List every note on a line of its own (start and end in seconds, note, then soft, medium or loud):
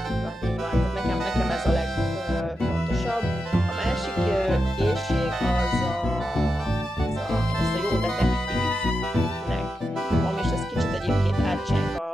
0.04 0.47 C5 medium
0.04 0.28 G5 medium
0.09 0.24 A1 medium
0.09 0.27 A3 medium
0.09 0.27 C4 medium
0.09 0.27 F#4 medium
0.27 0.41 A5 medium
0.42 0.55 A1 medium
0.42 0.59 A3 medium
0.42 0.59 C4 medium
0.42 0.59 F#4 medium
0.42 0.57 D5 medium
0.58 1.01 G4 medium
0.58 0.96 B4 medium
0.58 0.94 E5 medium
0.72 0.86 B1 medium
0.72 0.81 B2 medium
0.72 0.82 E3 medium
0.72 0.82 G3 medium
0.72 0.82 B3 medium
0.72 0.82 E4 medium
0.96 1.33 B4 medium
0.96 1.18 F#5 medium
1.03 1.17 B1 medium
1.03 1.20 B2 medium
1.03 1.20 E3 medium
1.03 1.20 G3 medium
1.03 1.21 B3 medium
1.03 1.21 E4 medium
1.19 1.63 D#5 medium
1.19 1.63 F#5 medium
1.19 1.48 A5 loud
1.35 1.48 B1 medium
1.35 1.51 B2 medium
1.35 1.52 D#3 medium
1.35 1.51 A3 medium
1.35 1.52 B3 medium
1.35 1.52 F#4 medium
1.50 2.40 C5 medium
1.50 2.40 E5 medium
1.50 2.40 G5 medium
1.66 1.79 C2 medium
1.66 1.75 C3 medium
1.66 1.75 E3 medium
1.66 1.75 G3 medium
1.66 1.75 C4 medium
1.66 1.75 E4 medium
1.96 2.10 G1 medium
1.96 2.13 C3 medium
1.96 2.14 E3 medium
1.96 2.14 G3 medium
1.96 2.14 C4 medium
1.96 2.14 E4 medium
2.28 2.41 C2 medium
2.28 2.45 C3 medium
2.28 2.45 E3 medium
2.28 2.45 G3 medium
2.28 2.45 C4 medium
2.28 2.46 E4 medium
2.44 2.59 D2 soft
2.59 2.73 E2 medium
2.59 2.69 B2 medium
2.59 2.69 E3 medium
2.59 2.69 G3 medium
2.59 2.69 B3 medium
2.59 2.69 F#4 medium
2.59 3.04 B4 soft
2.59 3.54 E5 medium
2.59 2.68 F#5 medium
2.75 2.90 E5 medium
2.90 3.04 B1 medium
2.90 3.08 B2 medium
2.90 3.08 E3 medium
2.90 3.08 G3 medium
2.90 3.08 B3 medium
2.90 3.08 F#4 medium
2.90 2.99 F#5 medium
3.07 3.51 B4 medium
3.07 3.45 G5 medium
3.23 3.36 E2 medium
3.23 3.39 B2 medium
3.23 3.39 E3 medium
3.23 3.39 G3 medium
3.23 3.39 B3 medium
3.23 3.40 F#4 medium
3.45 3.69 C5 medium
3.45 3.71 A5 medium
3.53 3.67 F2 medium
3.53 3.62 F3 medium
3.53 3.62 G3 medium
3.53 3.63 C4 medium
3.53 3.63 F4 medium
3.53 4.48 F5 medium
3.70 4.02 A4 medium
3.70 4.02 C5 medium
3.70 3.99 F5 medium
3.84 3.97 C2 medium
3.84 4.02 F3 medium
3.84 4.02 G3 medium
3.84 4.02 C4 medium
3.84 4.02 F4 medium
4.03 4.45 G4 medium
4.03 4.45 A4 medium
4.03 4.31 C5 medium
4.16 4.30 F2 medium
4.16 4.33 F3 medium
4.16 4.33 G3 medium
4.16 4.33 C4 medium
4.16 4.33 F4 medium
4.32 4.47 A#1 medium
4.46 4.60 C2 loud
4.46 4.56 C3 medium
4.46 4.56 E3 medium
4.46 4.56 G3 medium
4.46 4.56 C4 medium
4.46 4.56 E4 medium
4.46 4.92 C5 medium
4.46 4.56 F#5 medium
4.46 5.11 A5 medium
4.65 4.72 E5 medium
4.79 4.92 G1 medium
4.79 4.95 C3 medium
4.79 4.95 E3 medium
4.79 4.95 G3 medium
4.79 4.96 C4 medium
4.79 4.96 E4 medium
4.84 4.93 F#5 medium
4.84 4.87 G5 medium
4.95 5.38 C5 medium
4.95 5.38 E5 medium
4.95 5.32 G5 medium
5.09 5.23 C2 medium
5.09 5.26 C3 medium
5.09 5.26 E3 medium
5.09 5.26 G3 medium
5.09 5.26 C4 medium
5.09 5.26 E4 medium
5.09 5.40 G5 medium
5.26 5.41 A1 soft
5.31 5.57 D#5 medium
5.31 5.56 F#5 medium
5.31 5.58 A5 medium
5.40 5.54 B1 medium
5.40 5.49 B2 medium
5.40 5.49 F#3 medium
5.40 5.50 B3 medium
5.40 5.50 D#4 medium
5.40 5.50 F#4 medium
5.40 6.15 B5 medium
5.58 6.01 D#5 medium
5.58 5.88 F#5 medium
5.58 5.89 B5 medium
5.72 5.86 F#1 medium
5.72 5.89 B2 medium
5.72 5.89 F#3 medium
5.72 5.89 B3 medium
5.72 5.89 D#4 medium
5.72 5.89 F#4 medium
5.89 5.96 F#5 medium
6.03 6.16 B1 medium
6.03 6.20 B2 medium
6.03 6.20 F#3 medium
6.03 6.20 B3 medium
6.03 6.21 D#4 medium
6.03 6.21 F#4 medium
6.03 6.19 E5 medium
6.18 6.34 C2 soft
6.18 6.64 A4 medium
6.18 6.57 D5 medium
6.18 6.60 F#5 medium
6.34 6.48 D2 medium
6.34 6.44 D3 medium
6.34 6.44 A3 medium
6.34 6.44 D4 medium
6.34 6.44 F#4 medium
6.34 7.25 A5 medium
6.59 7.02 D5 soft
6.59 6.81 G5 medium
6.66 6.79 A1 medium
6.66 6.83 D3 medium
6.66 6.83 A3 medium
6.66 6.83 D4 medium
6.66 6.83 F#4 medium
6.83 6.90 A5 medium
6.98 7.11 D2 medium
6.98 7.15 D3 medium
6.98 7.15 A3 medium
6.98 7.15 D4 medium
6.98 7.15 F#4 medium
6.98 7.06 F#5 medium
7.12 7.28 G1 soft
7.12 7.52 E5 medium
7.16 7.52 C5 medium
7.16 7.51 G5 medium
7.28 7.42 A1 medium
7.28 7.38 E3 medium
7.28 7.38 A3 medium
7.28 7.38 C4 medium
7.28 7.38 E4 medium
7.28 8.23 C6 loud
7.54 7.96 C5 medium
7.54 7.92 E5 medium
7.54 7.75 A5 medium
7.60 7.73 E1 medium
7.60 7.77 E3 medium
7.60 7.77 A3 medium
7.60 7.77 C4 medium
7.60 7.77 E4 medium
7.78 7.93 B5 medium
7.90 8.04 A1 medium
7.90 8.07 E3 medium
7.90 8.08 A3 medium
7.90 8.08 C4 medium
7.90 8.08 E4 medium
7.90 8.00 E5 medium
8.08 8.45 B4 medium
8.08 8.45 D#5 medium
8.08 8.44 F#5 medium
8.21 8.34 B1 medium
8.21 8.31 B2 medium
8.21 8.31 F#3 medium
8.21 8.31 B3 medium
8.21 8.32 D#4 medium
8.21 8.31 F#4 medium
8.21 9.15 B5 loud
8.47 8.90 B4 medium
8.47 8.90 D#5 medium
8.47 8.68 G5 medium
8.53 8.66 F#1 medium
8.53 8.70 B2 medium
8.53 8.71 F#3 medium
8.53 8.71 B3 medium
8.53 8.71 D#4 medium
8.53 8.71 F#4 medium
8.70 8.84 A5 medium
8.84 8.97 B1 medium
8.84 9.01 B2 medium
8.84 9.01 F#3 medium
8.84 9.01 B3 medium
8.84 9.01 D#4 medium
8.84 9.02 F#4 medium
8.84 9.00 B5 medium
9.01 9.77 G4 medium
9.01 9.76 B4 medium
9.01 9.77 E5 medium
9.14 9.29 E2 medium
9.14 9.24 B2 medium
9.14 9.24 E3 medium
9.14 9.24 G3 medium
9.14 9.25 B3 medium
9.14 9.25 E4 medium
9.14 9.45 A5 medium
9.46 9.60 B1 medium
9.46 9.64 B2 medium
9.46 9.64 E3 medium
9.46 9.65 G3 medium
9.46 9.65 B3 medium
9.46 9.65 E4 medium
9.46 9.91 G5 medium
9.80 9.97 B2 medium
9.80 9.97 E3 medium
9.80 9.97 G3 medium
9.80 9.98 B3 medium
9.80 9.98 E4 medium
9.80 9.87 D5 medium
9.95 10.40 G4 medium
9.95 10.36 B4 soft
9.95 10.37 E5 medium
10.11 10.25 E2 medium
10.11 10.21 B2 medium
10.11 10.21 E3 medium
10.11 10.21 G3 medium
10.11 10.21 B3 medium
10.11 10.21 E4 medium
10.37 10.81 B4 medium
10.37 10.60 F#5 medium
10.43 10.57 B1 medium
10.43 10.61 B2 medium
10.43 10.61 E3 medium
10.43 10.61 G3 medium
10.43 10.61 B3 medium
10.43 10.61 E4 medium
10.61 10.68 G5 medium
10.75 10.88 E2 medium
10.75 10.92 B2 medium
10.75 10.93 E3 medium
10.75 10.93 G3 medium
10.75 10.93 B3 medium
10.75 10.93 E4 medium
10.75 11.06 E5 medium
10.75 10.98 A5 medium
10.91 11.06 F1 medium
11.00 11.07 G5 medium
11.07 11.20 G1 loud
11.07 11.16 D3 medium
11.07 11.16 G3 medium
11.07 11.16 B3 medium
11.07 11.16 D4 medium
11.07 11.16 G4 medium
11.07 11.31 G4 medium
11.07 11.32 B4 medium
11.07 11.30 E5 medium
11.32 11.72 G4 medium
11.32 11.71 B4 medium
11.32 11.53 D5 medium
11.37 11.51 D2 medium
11.37 11.54 D3 medium
11.37 11.55 G3 medium
11.37 11.55 B3 medium
11.37 11.55 D4 medium
11.37 11.55 G4 medium
11.57 11.63 C5 medium
11.69 11.82 G1 medium
11.69 11.86 D3 medium
11.69 11.86 G3 medium
11.69 11.86 B3 medium
11.69 11.87 D4 medium
11.69 11.86 G4 medium
11.73 11.98 D4 medium
11.73 11.98 G4 medium
11.73 11.93 B4 loud
11.85 11.98 A#1 medium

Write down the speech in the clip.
Így van, így van. Tehát nekem, nekem ez a legfontosabb. A másik készség az a, az a, én ezt a jó detektív nek hívom, és ez kicsit egyébként átcseng